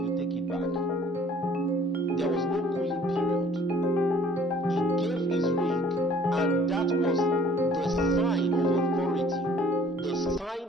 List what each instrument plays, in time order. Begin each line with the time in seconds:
Already playing: harp F3 C4, marimba C#4
0.08 marimba C5
0.48 marimba C4, grand piano A#4
0.62 marimba G#4, grand piano C5
0.76 grand piano G#4
0.89 grand piano A#4
1.02 grand piano G#4
1.15 harp C4, marimba C5
1.29 grand piano G#5
1.42 harp F3, grand piano G#4
1.55 marimba C#4
1.68 marimba C5
1.95 marimba F4
2.08 marimba C4, grand piano G#4
2.21 marimba G4, grand piano C5
2.36 grand piano G4
2.50 grand piano G#4
2.64 grand piano G4
2.75 harp C4, marimba C5
2.90 grand piano G5
3.02 harp F3, grand piano G4
3.16 marimba D#4, grand piano G#4
3.29 marimba C5
3.56 marimba F4
3.69 marimba C4, grand piano G#4
3.83 marimba G4, grand piano C5
3.96 grand piano G4
4.11 grand piano G#4
4.24 grand piano G4
4.36 harp C4, marimba C5
4.50 grand piano G5
4.63 harp F3, grand piano G4
4.76 marimba D#4, grand piano G#4
4.90 marimba C5
5.16 marimba F4
5.30 marimba C4, grand piano A#4
5.44 marimba G#4, grand piano C5
5.58 grand piano G#4
5.70 grand piano A#4
5.84 grand piano G#4
5.97 harp C4, marimba C5
6.10 grand piano G#5
6.24 harp F3, grand piano G#4
6.37 marimba C#4, grand piano A#4
6.50 marimba C5
6.77 marimba F4
6.90 marimba C4, grand piano A#4
7.04 marimba G#4, grand piano C5
7.18 grand piano G#4
7.32 grand piano A#4
7.45 grand piano G#4
7.58 harp C4, marimba C5
7.71 grand piano G#5
7.84 harp F3, grand piano G#4
7.98 marimba C#4, grand piano A#4
8.11 marimba C5
8.38 marimba F4
8.52 marimba C4, grand piano G#4
8.65 marimba G4, grand piano C5
8.78 grand piano G4
8.92 grand piano G#4
9.06 grand piano G4
9.18 harp C4, marimba C5
9.32 grand piano G5
9.44 harp F3, grand piano G4
9.58 marimba D#4, grand piano G#4
9.72 marimba C5
9.99 marimba F4
10.12 marimba C4, grand piano G#4
10.25 marimba G4, grand piano C5